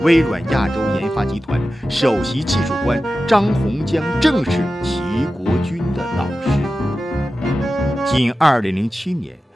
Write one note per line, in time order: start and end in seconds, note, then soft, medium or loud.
0.00 0.31 A#3 medium
0.00 0.30 A#4 medium
0.15 0.30 A#1 medium
0.15 0.30 A#2 soft
0.15 0.30 C#3 soft
0.15 0.30 F3 soft
0.15 0.30 A#3 soft
0.15 0.30 F4 medium
0.31 0.48 A#1 medium
0.37 0.41 A1 soft
0.37 0.45 A#1 medium
0.45 0.49 B1 medium
0.45 0.63 C2 medium
0.45 0.57 C5 loud
0.45 0.50 C#5 medium
0.49 0.63 C2 medium
0.49 0.64 C3 medium
0.49 0.63 E3 medium
0.49 0.64 G3 medium
0.49 0.57 C4 medium
0.49 0.64 E4 medium
0.67 0.98 C4 medium
0.67 0.97 C5 loud
0.83 0.97 G1 medium
0.83 0.97 G2 soft
0.83 0.97 C3 soft
0.83 0.97 E3 soft
0.83 0.97 G3 soft
0.83 0.97 E4 soft
1.01 1.31 G3 medium
1.01 1.32 G4 medium
1.16 1.30 C2 medium
1.16 1.30 C2 soft
1.16 1.30 C3 soft
1.16 1.30 E3 soft
1.16 1.30 G3 soft
1.16 1.31 E4 soft
1.48 1.63 A#1 medium
1.48 1.64 A#1 medium
1.48 1.63 A#2 medium
1.48 1.63 C#3 medium
1.48 1.63 G#3 medium
1.48 1.63 A#3 medium
1.48 1.63 F4 medium
1.83 1.97 F1 soft
1.83 1.97 F1 medium
1.83 1.97 F2 medium
1.83 1.97 C#3 soft
1.83 1.97 G#3 soft
1.83 1.97 A#3 soft
1.83 1.97 F4 soft
2.01 2.31 C4 medium
2.01 2.32 C5 medium
2.16 2.30 A#1 medium
2.16 2.30 A#2 medium
2.16 2.30 C#3 soft
2.16 2.30 G#3 soft
2.16 2.31 A#3 soft
2.16 2.30 F4 soft
2.37 2.41 D#2 soft
2.37 2.45 E2 medium
2.44 2.49 F2 medium
2.44 2.62 F#2 medium
2.44 2.62 C#3 medium
2.48 2.63 F#1 medium
2.48 2.63 F#3 medium
2.48 2.63 A#3 medium
2.48 2.66 C#4 medium
2.48 2.63 F#4 medium
2.48 2.66 C#5 loud
2.69 2.98 C#4 medium
2.69 2.98 C#5 medium
2.81 2.96 C#2 medium
2.81 2.96 C#3 medium
2.81 2.96 F#3 soft
2.81 2.95 A#3 soft
2.81 2.96 F#4 medium
3.03 3.32 A#3 medium
3.03 3.32 A#4 medium
3.14 3.29 F#1 medium
3.14 3.29 F#2 medium
3.14 3.29 C#3 soft
3.14 3.28 F#3 medium
3.14 3.29 A#3 soft
3.14 3.29 F#4 medium
3.33 3.39 A1 soft
3.33 3.48 A#1 medium
3.39 3.44 A#1 medium
3.39 3.47 B1 medium
3.47 3.62 C2 medium
3.47 3.62 C2 loud
3.47 3.62 C3 medium
3.47 3.62 G3 medium
3.47 3.62 A#3 medium
3.47 3.62 E4 medium
3.80 3.94 G1 medium
3.80 3.95 G1 medium
3.80 3.94 G2 medium
3.80 3.94 C3 soft
3.80 3.95 G3 soft
3.80 3.95 A#3 soft
3.80 3.94 E4 medium
4.00 4.30 A#3 medium
4.00 4.33 A#4 loud
4.13 4.28 C2 medium
4.13 4.28 C2 soft
4.13 4.28 C3 medium
4.13 4.28 G3 soft
4.13 4.28 A#3 soft
4.13 4.28 E4 medium
4.32 4.39 C4 medium
4.32 4.40 C5 medium
4.47 4.61 F2 medium
4.47 4.61 C3 medium
4.47 4.61 F3 medium
4.47 4.61 G#3 medium
4.47 4.61 F4 medium
4.47 5.28 F4 medium
4.51 5.29 F3 medium
4.80 4.95 C2 medium
4.80 4.95 C3 soft
4.80 4.95 F3 soft
4.80 4.95 G#3 soft
4.80 4.95 F4 soft
5.12 5.27 F2 medium
5.12 5.28 F2 medium
5.12 5.28 C3 soft
5.12 5.28 F3 soft
5.12 5.27 G#3 soft
5.12 5.28 F4 soft
5.46 5.61 F2 medium
5.46 5.62 F2 medium
5.46 5.61 C3 medium
5.46 5.61 F3 medium
5.46 5.61 G#3 medium
5.46 5.61 F4 medium
5.79 5.94 C2 medium
5.79 5.95 C2 medium
5.79 5.94 C3 medium
5.79 5.94 F3 soft
5.79 5.94 G#3 soft
5.79 5.94 F4 medium
5.97 6.29 A#3 medium
5.97 6.28 A#4 medium
6.11 6.27 F2 medium
6.11 6.28 F2 medium
6.11 6.27 C3 soft
6.11 6.27 F3 medium
6.11 6.27 G#3 soft
6.11 6.27 F4 soft
6.29 6.46 C4 medium
6.29 6.45 C5 medium
6.45 6.60 C#2 loud
6.45 6.61 C#2 loud
6.45 6.60 C#3 medium
6.45 6.60 F3 medium
6.45 6.60 G#3 medium
6.45 6.55 G#3 medium
6.45 6.61 F4 medium
6.45 6.53 G#4 loud
6.63 6.94 G3 medium
6.63 6.94 G4 medium
6.79 6.93 G#1 medium
6.79 6.94 G#1 medium
6.79 6.93 G#2 medium
6.79 6.93 C#3 soft
6.79 6.93 F3 soft
6.79 6.94 G#3 soft
6.79 6.93 F4 medium
6.97 7.27 F3 medium
6.97 7.27 F4 medium
7.11 7.25 C#2 medium
7.11 7.27 C#2 medium
7.11 7.26 C#3 medium
7.11 7.26 F3 soft
7.11 7.26 G#3 soft
7.11 7.26 F4 medium
7.30 7.37 A#1 medium
7.30 7.46 B1 medium
7.37 7.41 B1 medium
7.42 7.46 C2 medium
7.42 7.59 C#2 medium
7.42 7.59 C3 medium
7.42 7.59 C#3 loud
7.42 7.59 F3 medium
7.42 7.52 F4 medium
7.42 7.52 F5 loud
7.46 7.60 C#2 loud
7.46 7.59 A#3 medium
7.46 7.59 C#4 medium
7.61 7.93 C#4 medium
7.61 7.92 C#5 medium
7.78 7.92 C#2 medium
7.78 7.93 C#2 medium
7.78 7.92 C3 medium
7.78 7.92 C#3 medium
7.78 7.92 F3 soft
7.78 7.92 A#3 soft
7.78 7.92 C#4 medium
7.96 8.18 C#4 medium
7.96 8.18 C#5 loud
8.10 8.18 C#2 medium
8.10 8.18 C3 soft
8.10 8.18 C#3 medium
8.10 8.18 F3 soft
8.10 8.18 A#3 soft
8.10 8.18 C#4 medium